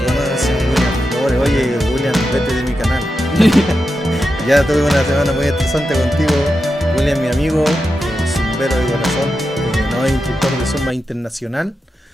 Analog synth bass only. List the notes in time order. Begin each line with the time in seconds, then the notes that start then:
0.08 B1
0.42 B1
0.60 B1
0.77 B1
0.94 B1
1.29 B1
1.46 A1
1.81 B1
1.98 B1
2.15 B1
2.32 B1
2.67 F#1
2.84 E2
3.18 E2
3.36 E2
3.53 E2
3.70 E2
4.05 E2
4.22 D2
4.57 E1
4.74 D2
4.91 E2
5.08 E2
5.43 E2
5.60 E2
5.95 E2
6.12 E2
6.29 E2
6.47 E2
6.81 E2
6.98 D2
7.33 E1
7.50 D2
7.67 E2
7.84 E2
8.19 E2
8.36 C2
8.71 C2
8.88 C2
9.05 C2
9.22 C2
9.57 C2
9.74 G1
10.08 G1
10.26 G1
10.43 C2
10.60 C2